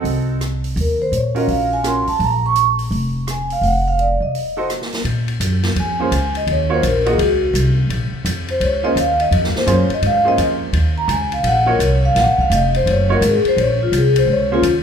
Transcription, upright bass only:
0.04 0.72 C2 medium
0.76 1.09 D#2 medium
1.12 1.45 A#2 medium
1.48 2.02 A#1 medium
2.07 muted upright bass stroke soft
2.19 2.87 A#1 medium
2.91 3.59 F1 medium
3.61 4.16 F1 medium
4.20 4.33 C2 medium
5.04 5.39 A#2 medium
5.40 5.75 F#2 medium
5.76 6.10 F2 medium
6.11 6.46 C#2 medium
6.47 6.82 D#2 medium
6.82 7.17 A#1 medium
7.18 7.53 C#2 medium
7.53 7.88 C2 medium
7.89 8.11 A#1 medium
8.12 muted upright bass stroke soft
8.25 8.59 F2 medium
8.60 8.95 C#2 medium
8.96 9.30 D#2 medium
9.31 9.53 F2 medium
9.54 muted upright bass stroke soft
9.67 9.88 F#2 medium
9.90 muted upright bass stroke soft
10.02 10.37 G#2 medium
10.38 10.72 F2 medium
10.73 11.07 D#2 medium
11.08 11.43 C#2 medium
11.43 11.78 A#1 medium
11.79 12.14 C2 medium
12.15 12.28 A#1 medium
12.26 12.38 F#1 medium
12.39 12.49 D#1 medium
12.50 12.85 F1 medium
12.86 13.20 F#1 medium
13.21 13.42 G#1 medium
13.44 muted upright bass stroke soft
13.57 13.91 A#1 medium
13.92 14.26 C2 medium
14.27 14.62 C#2 medium
14.62 14.82 D#2 medium

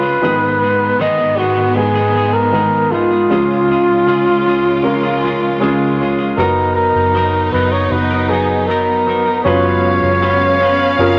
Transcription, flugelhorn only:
0.00 1.03 B4 medium
1.01 1.39 D#5 medium
1.38 1.77 F#4 medium
1.76 2.35 G#4 medium
2.33 2.93 A#4 medium
2.92 5.61 F4 medium
6.37 6.73 A#4 medium
6.75 7.49 A#4 medium
7.53 7.74 B4 medium
7.72 7.93 C#5 medium
7.92 8.31 B4 medium
8.29 8.69 G#4 medium
8.67 9.44 A#4 medium
9.44 11.18 C#5 medium

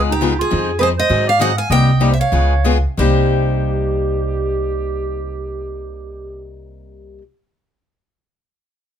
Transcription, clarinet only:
0.10 0.37 D#4 medium
0.39 0.74 F4 medium
0.79 0.81 G4 soft
0.79 0.88 G#4 medium
0.98 1.25 C5 medium
1.27 1.38 D5 medium
1.41 1.56 D#5 medium
1.57 1.69 F5 medium
1.70 2.07 D#5 medium
2.10 2.18 C5 medium
2.19 2.80 C#5 medium
2.97 6.47 G4 medium

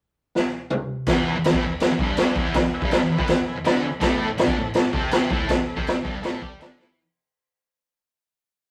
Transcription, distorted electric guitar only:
1.08 1.35 E2 medium
1.08 1.36 E3 loud
1.36 1.45 E2 medium
1.46 1.54 E2 medium
1.54 1.62 A2 medium
1.54 1.63 A3 medium
1.64 1.78 E2 medium
1.91 2.00 E2 medium
2.01 2.36 G2 medium
2.01 2.37 G3 loud
2.38 2.54 E2 medium
2.38 2.55 E3 loud
2.57 muted distorted electric guitar stroke medium
2.84 3.01 G2 medium
2.84 3.01 G3 loud
3.01 3.09 E2 medium
3.10 3.19 E2 medium
3.19 3.27 B2 loud
3.19 3.28 B3 loud
3.28 3.43 E2 medium
3.56 3.65 E2 medium
3.65 3.82 D3 medium
3.65 3.84 D4 loud
3.84 muted distorted electric guitar stroke medium
4.01 4.28 A2 loud
4.01 4.29 A3 loud
4.29 4.37 A2 medium
4.38 4.46 A2 medium
4.46 4.55 D3 medium
4.46 4.56 D4 loud
4.56 4.71 A2 medium
4.84 4.92 A2 medium
4.93 5.30 C3 medium
4.93 5.31 C4 medium
5.30 5.48 A2 medium
5.30 5.49 A3 loud
5.49 muted distorted electric guitar stroke medium
5.77 5.94 C3 medium
5.77 5.96 C4 medium
5.95 6.04 A2 medium
6.04 6.22 G2 medium
6.04 6.23 G3 loud
6.22 6.41 A2 medium
6.22 6.42 A3 loud
6.41 6.60 G3 medium
6.41 6.60 G4 medium
6.59 6.78 D3 medium
6.59 6.79 D4 loud
6.79 6.97 E3 medium
6.79 6.98 E4 loud

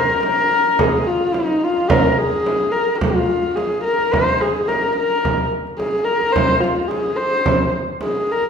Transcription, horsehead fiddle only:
0.00 0.23 A#4 loud
0.24 0.81 A#4 loud
0.80 1.09 G#4 medium
1.07 1.36 F4 loud
1.34 1.65 D#4 loud
1.64 1.92 F4 loud
1.90 2.12 A#4 loud
2.12 2.20 A#4 medium
2.18 2.73 G#4 loud
2.72 3.01 A#4 medium
2.99 3.57 F4 medium
3.56 3.84 G#4 medium
3.84 4.15 A#4 medium
4.13 4.43 C5 loud
4.42 4.69 G#4 medium
4.68 4.96 A#4 medium
4.96 5.48 A#4 loud
5.79 6.06 G#4 loud
6.04 6.34 A#4 loud
6.32 6.62 C5 loud
6.61 6.89 F4 medium
6.88 7.18 G#4 medium
7.17 7.73 C5 loud
8.03 8.33 G#4 medium
8.32 8.50 A#4 medium

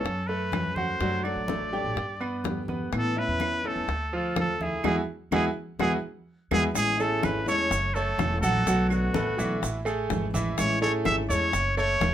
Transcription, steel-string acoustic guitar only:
0.04 muted steel-string acoustic guitar stroke medium
0.52 0.99 F#3 soft
0.52 0.99 A3 soft
0.52 1.00 C#4 medium
0.52 1.00 F#4 soft
1.01 1.24 C3 medium
1.01 1.24 F#3 medium
1.01 1.24 A3 medium
1.01 1.24 D4 medium
1.01 1.23 F#4 medium
1.25 1.72 F#3 medium
1.25 1.72 A3 medium
1.25 1.72 D4 medium
1.25 1.71 F#4 medium
1.73 1.97 F#3 medium
1.73 1.96 A3 medium
1.73 1.96 D4 medium
1.73 1.96 F#4 medium
1.97 muted steel-string acoustic guitar stroke medium
2.44 2.91 D3 soft
2.44 2.92 G3 soft
2.44 2.92 B3 soft
2.44 2.92 G4 medium
2.93 3.15 E3 medium
2.93 3.16 B3 medium
2.93 3.16 C#4 medium
2.93 3.15 E4 medium
3.16 3.64 B3 medium
3.16 3.64 C#4 medium
3.16 3.62 E4 medium
3.63 3.88 B3 medium
3.63 3.88 C#4 medium
3.63 3.87 E4 medium
3.89 muted steel-string acoustic guitar stroke medium
4.36 4.83 D3 soft
4.36 4.83 A3 soft
4.36 4.83 D4 soft
4.36 4.83 F4 soft
4.84 4.99 G#3 loud
4.84 4.99 B3 medium
4.84 4.99 E4 medium
5.32 5.47 G#3 medium
5.32 5.48 B3 medium
5.32 5.47 E4 medium
5.80 5.95 G#3 loud
5.80 5.95 B3 medium
5.80 5.95 E4 medium
6.52 6.67 G#3 medium
6.52 6.67 B3 medium
6.52 6.67 E4 medium
6.74 6.98 E3 medium
6.74 6.98 G#3 medium
6.74 6.98 C#4 medium
6.74 6.96 E4 medium
6.98 7.46 C#4 medium
6.98 7.45 E4 medium
7.46 7.71 G#3 medium
7.46 7.70 C#4 medium
7.46 7.70 E4 medium
7.71 muted steel-string acoustic guitar stroke medium
8.19 8.66 E3 soft
8.19 8.65 A3 soft
8.19 8.66 C#4 soft
8.19 8.66 F#4 soft
8.65 8.89 B2 medium
8.65 8.89 D3 medium
8.65 8.90 A3 medium
8.65 8.89 B3 medium
8.65 8.89 F#4 medium
8.90 9.38 D3 medium
8.90 9.37 A3 medium
8.90 9.37 B3 medium
8.90 9.36 F#4 medium
9.37 9.62 D3 medium
9.37 9.61 A3 medium
9.37 9.61 B3 medium
9.37 9.61 F#4 medium
9.62 muted steel-string acoustic guitar stroke medium
10.09 10.56 E3 soft
10.09 10.57 G#3 soft
10.09 10.57 C#4 soft
10.09 10.57 E4 soft
10.57 10.81 E3 medium
10.57 10.81 G#3 medium
10.57 10.81 C#4 medium
10.57 10.80 E4 medium
10.81 11.29 C#4 medium
10.81 11.28 E4 medium
11.29 11.53 G#3 medium
11.29 11.53 C#4 medium
11.29 11.52 E4 medium
11.53 muted steel-string acoustic guitar stroke medium
12.02 12.13 E3 soft
12.02 12.13 A3 soft
12.02 12.13 C#4 soft
12.02 12.13 F#4 medium

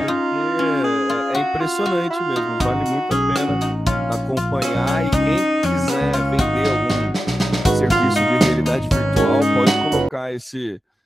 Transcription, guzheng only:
0.00 0.59 C#4 medium
0.00 1.09 F4 medium
0.08 2.35 D#4 medium
0.59 3.11 C#4 medium
1.09 1.41 F4 medium
1.34 1.85 F#4 medium
1.86 3.92 F#4 medium
2.36 2.60 D#4 medium
2.60 3.61 D#4 medium
3.11 4.87 C#4 medium
3.61 5.12 D#4 medium
3.86 4.36 F4 medium
4.37 6.13 F4 medium
4.87 5.63 C#4 medium
5.13 7.39 D#4 medium
5.63 8.53 C#4 medium
6.13 6.45 F4 medium
6.39 6.89 F#4 medium
6.89 7.65 F#4 medium
7.40 8.15 D#4 medium
7.65 7.96 F#4 medium
7.90 10.09 F4 medium
8.16 8.65 D#4 medium
8.66 9.66 D#4 medium
9.16 10.09 C#4 medium
9.67 10.09 D#4 medium

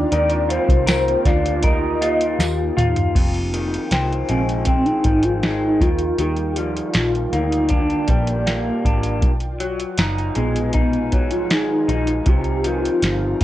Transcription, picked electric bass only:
0.12 0.58 D#2 medium
0.69 1.14 C2 loud
1.26 2.36 D2 medium
2.39 2.70 D#2 medium
2.78 3.08 D#2 medium
3.16 3.76 F1 medium
3.91 4.22 C2 medium
4.29 4.90 A#1 medium
5.05 5.82 G#1 medium
5.81 6.11 D#2 medium
6.19 6.80 D#2 medium
6.95 7.26 A#1 medium
7.33 7.94 D2 medium
8.09 8.70 A#1 medium
8.85 9.22 G#1 medium
9.22 9.84 B1 medium
9.99 10.29 F#1 medium
10.37 11.13 A#1 medium
11.13 11.74 G#1 medium
11.89 12.19 A#1 medium
12.27 12.87 C2 medium
13.03 13.33 G1 medium

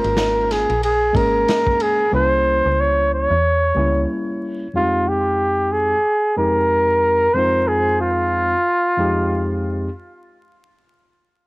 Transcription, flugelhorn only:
0.00 0.53 A#4 medium
0.52 0.83 G#4 medium
0.84 1.18 G#4 medium
1.16 1.84 A#4 medium
1.82 2.14 G#4 medium
2.15 2.82 C5 loud
2.80 3.12 C#5 loud
3.14 4.07 C#5 loud
4.76 5.10 F4 medium
5.08 5.73 G4 medium
5.72 6.37 G#4 medium
6.38 7.36 A#4 medium
7.34 7.69 C5 loud
7.68 8.01 G#4 medium
8.01 9.60 F4 medium

